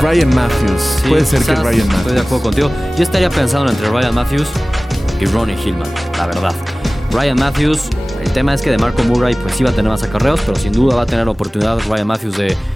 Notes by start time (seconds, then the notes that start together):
Already playing: B1 A#3 C#4 D#4 F#4 A#4 C#5 D#5 F#5 C#6
0.18 C#2 C#3 B3 C#4 F4, kick, ride
0.22 B3 F4 G#4 B4 C#5 F5 G#5
0.60 ride
0.98 kick, ride
1.36 snare, clap
1.78 snare
1.97 snare
2.14 C#2, snare
2.49 D#2 D#3 A#3 C#4 D#4 A#4 D#5 F#5 C#6, kick, closed hi-hat
2.54 A#3 C#4 F#4 C#5
2.92 closed hi-hat
3.31 F2 A#4, closed hi-hat
3.71 F#2 C#4 G#4, snare, closed hi-hat
4.12 A#1, closed hi-hat
4.52 B1 F#4, closed hi-hat
4.91 C#2 C#3 B3 C#4 F4, kick, closed hi-hat
4.95 G#3 B3 F4 G#4 B4 C#5 F5 G#5
5.39 closed hi-hat
5.84 D#2, closed hi-hat
6.32 F2, snare
6.81 F#1, snare
7.10 snare
7.35 F1, snare
7.84 A#3 F4
7.91 F#1 F#2 F#3 G#3 F#4 G#4 A#4 F5, kick, crash
7.97 C#5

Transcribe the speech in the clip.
Ryan Matthews. Sí, Puede ser que Ryan Matthews. Estoy de acuerdo contigo. Yo estaría pensando entre Ryan Matthews y Ronnie Hillman, la verdad. Ryan Matthews, el tema es que de Marco Murray pues iba a tener más acarreos, pero sin duda va a tener la oportunidad Ryan Matthews de